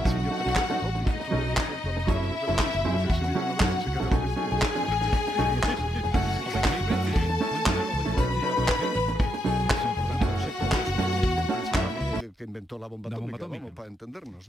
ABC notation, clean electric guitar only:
X:1
M:4/4
L:1/16
Q:"Swing 16ths" 1/4=118
K:F#dor
V:1 name="Clean electric guitar"
[F,CDA]2 [F,CDA] [F,CDA] z [F,CDA]2 z3 [F,CDA]2 z4 | [F,CEA]2 z [F,CEA] z2 [F,CEA]2 z2 [F,CEA]2 [F,CEA]2 z [F,CEA] | [F,CDA]2 [F,CDA] [F,CDA] z [F,CDA]2 z3 [F,CDA]2 z4 | [A,CEA]2 z [A,CEA] z2 [A,CEA]2 z2 [A,CEA]2 [A,CEA]2 z [A,CEA] |
[F,CDA]2 [F,CDA] [F,CDA] z [F,CDA]2 z3 [F,CDA]2 z4 | [A,CEA]2 z [A,CEA] z2 [A,CEA]2 z2 [A,CEA]2 [A,CEA]2 z [A,CEA] |]